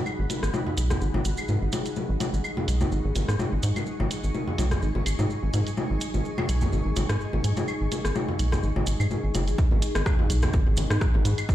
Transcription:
Already playing: synth texture F#3 F#4, ambient pad D#4 G#4 F#5 B5
0.06 claves, maracas
0.19 analog synth bass G#1
0.30 closed hi-hat, low bongo, maracas
0.43 analog synth bass G#1, cross-stick, maracas
0.54 low bongo, maracas
0.67 low conga
0.77 analog synth bass B1, closed hi-hat, maracas
0.90 cross-stick, low bongo, low conga, maracas
1.01 analog synth bass G#1, maracas
1.14 analog synth bass G#1, low bongo
1.25 analog synth bass G#1, closed hi-hat, maracas
1.37 claves, maracas
1.48 analog synth bass G#2, low bongo, maracas
1.62 analog synth bass G#1
1.72 closed hi-hat, low bongo, maracas
1.86 closed hi-hat, maracas
1.96 synth texture G#3, low bongo, maracas
2.09 analog synth bass G#1
2.20 closed hi-hat, low bongo, maracas
2.25 ambient pad C#6
2.33 analog synth bass G#1, maracas
2.44 claves, maracas
2.57 low bongo, low conga
2.68 analog synth bass B1, closed hi-hat, maracas
2.80 low bongo, low conga, maracas
2.92 analog synth bass G#1, maracas
3.05 analog synth bass G#1
3.15 analog synth bass G#1, closed hi-hat, low bongo, maracas
3.28 analog synth bass G#2, cross-stick, maracas
3.39 low bongo, maracas
3.52 analog synth bass G#1
3.63 analog synth bass G#2, ambient pad G#5, closed hi-hat, maracas
3.76 closed hi-hat, low bongo, claves, maracas
3.86 maracas
4.00 analog synth bass G#1, low bongo
4.11 closed hi-hat, maracas
4.24 analog synth bass G#1, maracas
4.35 low bongo, maracas
4.48 low conga
4.58 analog synth bass B1, closed hi-hat, low bongo, maracas
4.71 cross-stick, low conga, maracas
4.82 analog synth bass G#1, maracas
4.95 analog synth bass G#1, low bongo
5.06 analog synth bass G#1, closed hi-hat, claves, maracas
5.19 analog synth bass G#2, low bongo, maracas
5.30 maracas
5.43 analog synth bass G#1
5.53 analog synth bass G#2, closed hi-hat, low bongo, maracas
5.67 closed hi-hat, maracas
5.77 low bongo, maracas
5.90 analog synth bass G#1
6.01 closed hi-hat, maracas
6.14 analog synth bass G#1, low bongo, maracas
6.25 maracas
6.38 low bongo, low conga, claves
6.49 analog synth bass B1, closed hi-hat, maracas
6.61 low conga, maracas
6.73 analog synth bass G#1, low bongo, maracas
6.86 analog synth bass G#1
6.96 analog synth bass G#1, closed hi-hat, low bongo, maracas
7.09 analog synth bass G#2, cross-stick, maracas
7.21 maracas
7.33 analog synth bass G#1, low bongo
7.44 analog synth bass G#2, closed hi-hat, maracas
7.57 closed hi-hat, low bongo, maracas
7.68 claves, maracas
7.81 analog synth bass G#1
7.92 closed hi-hat, low bongo, maracas
8.05 analog synth bass G#1, cross-stick, maracas
8.15 low bongo, maracas
8.29 low conga
8.39 analog synth bass B1, closed hi-hat, maracas
8.52 cross-stick, low bongo, low conga, maracas
8.63 analog synth bass G#1, maracas
8.76 analog synth bass G#1, low bongo
8.86 analog synth bass G#1, closed hi-hat, maracas
9.00 analog synth bass G#2, claves, maracas
9.11 low bongo, maracas
9.24 analog synth bass G#1
9.34 analog synth bass F#1, closed hi-hat, low bongo, maracas
9.48 analog synth bass G#1, closed hi-hat, maracas
9.58 kick, maracas
9.71 analog synth bass G#1, low bongo
9.82 closed hi-hat, maracas
9.87 ambient pad F#5
9.95 analog synth bass G#1, cross-stick, maracas
10.06 kick, cross-stick, low bongo, claves, maracas
10.19 low conga
10.30 analog synth bass B1, ambient pad B5, closed hi-hat, maracas
10.42 cross-stick, low bongo, low conga, maracas
10.53 analog synth bass G#1, kick, maracas
10.67 analog synth bass G#1
10.77 analog synth bass G#1, closed hi-hat, low bongo, maracas
10.90 analog synth bass G#2, cross-stick, maracas
11.01 kick, cross-stick, maracas
11.14 analog synth bass G#1, low bongo
11.25 analog synth bass G#2, closed hi-hat, maracas
11.38 closed hi-hat, claves, maracas
11.49 kick, low bongo, maracas

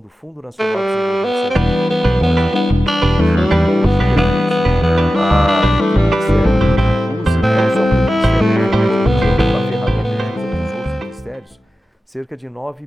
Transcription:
0.59 tenor saxophone A3
0.75 tenor saxophone G3
1.24 tenor saxophone B3
1.50 tenor saxophone C4
1.55 fretless electric bass E1, fm electric piano E3 G3 D4 E4 B4, tenor saxophone B3, clean electric guitar D4 G4 B4
1.88 tenor saxophone B3, muted clean electric guitar stroke
2.04 fretless electric bass B1, clean electric guitar D4 G4 B4
2.21 fretless electric bass E2, tenor saxophone B3
2.37 clean electric guitar D4 G4 B4
2.53 fm electric piano G3 D4 E4 B4, tenor saxophone B3, muted clean electric guitar stroke
2.70 fretless electric bass E1, muted clean electric guitar stroke
2.86 tenor saxophone D4, muted clean electric guitar stroke
3.02 fretless electric bass E1, clean electric guitar D4 G4 B4
3.18 fretless electric bass E2, fm electric piano G3 D4 E4 B4, tenor saxophone A3, muted clean electric guitar stroke
3.35 tenor saxophone G3, muted clean electric guitar stroke
3.51 fretless electric bass E2, clean electric guitar D4 G4 B4
3.67 fm electric piano G3 D4 E4 B4, muted clean electric guitar stroke
3.83 fretless electric bass G1, tenor saxophone B3, muted clean electric guitar stroke
4.00 fretless electric bass B1, clean electric guitar D4 G4 B4
4.16 fretless electric bass E1, fm electric piano E3 G3 D4 E4 B4, tenor saxophone B3, clean electric guitar D4 G4 B4
4.49 tenor saxophone B3, muted clean electric guitar stroke
4.65 fretless electric bass E1, clean electric guitar D4 G4 B4
4.82 fretless electric bass E2, tenor saxophone B3, muted clean electric guitar stroke
4.98 clean electric guitar D4 G4 B4
5.13 fm electric piano G3 D4 E4 B4, tenor saxophone D4, muted clean electric guitar stroke
5.30 fretless electric bass D2, muted clean electric guitar stroke
5.47 tenor saxophone D4, muted clean electric guitar stroke
5.63 fretless electric bass B1, clean electric guitar D4 G4 B4
5.79 fm electric piano G3 D4 E4 B4, tenor saxophone A3, muted clean electric guitar stroke
5.96 fretless electric bass A1, tenor saxophone G3, muted clean electric guitar stroke
6.12 clean electric guitar D4 G4 B4
6.28 fretless electric bass G1, fm electric piano G3 D4 E4 B4, muted clean electric guitar stroke
6.44 fretless electric bass A1, fm electric piano A2 G3 C4 E4 A4, tenor saxophone C4, muted clean electric guitar stroke
6.61 fretless electric bass E1, clean electric guitar E4 G4 C5
6.77 fretless electric bass A1, tenor saxophone C4, clean electric guitar E4 G4 C5
7.10 muted clean electric guitar stroke
7.26 fretless electric bass E2, clean electric guitar E4 G4 C5
7.42 fretless electric bass A2, tenor saxophone C4, muted clean electric guitar stroke
7.59 clean electric guitar E4 G4 C5
7.74 fm electric piano G3 C4 E4 A4, tenor saxophone C4, muted clean electric guitar stroke
7.91 fretless electric bass B1, muted clean electric guitar stroke
8.08 tenor saxophone E4, muted clean electric guitar stroke
8.24 fretless electric bass A1, clean electric guitar E4 G4 C5
8.40 fretless electric bass A2, fm electric piano G3 C4 E4 A4, tenor saxophone A3
8.56 tenor saxophone G3, muted clean electric guitar stroke
8.73 fretless electric bass A2, clean electric guitar E4 G4 C5
8.89 fm electric piano G3 C4 E4 A4, muted clean electric guitar stroke
9.05 fretless electric bass C2, fm electric piano A2, tenor saxophone B3, muted clean electric guitar stroke
9.22 fretless electric bass E1, clean electric guitar E4 G4 C5
9.38 fretless electric bass A1, fm electric piano C3 G3 E4 A4, tenor saxophone B3, clean electric guitar E4 G4 C5
9.71 tenor saxophone B3, muted clean electric guitar stroke
9.87 fretless electric bass A1, clean electric guitar E4 G4 C5
10.03 fretless electric bass A2, tenor saxophone B3, muted clean electric guitar stroke
10.20 clean electric guitar E4 G4 C5
10.36 fm electric piano G3 C4 E4 A4, tenor saxophone C4, muted clean electric guitar stroke
10.52 fretless electric bass E2, muted clean electric guitar stroke
10.85 fretless electric bass D2, muted clean electric guitar stroke
11.01 fm electric piano G3 C4 E4 A4, clean electric guitar E4 G4 C5
11.18 fretless electric bass C2, muted clean electric guitar stroke
11.34 clean electric guitar E4 G4 C5, fm electric piano G5
11.50 fretless electric bass B1, fm electric piano G3 C4 E4 A4 E5, muted clean electric guitar stroke
11.67 fretless electric bass F#1, muted clean electric guitar stroke
11.83 fretless electric bass E1, clean electric guitar E4 G4 C5

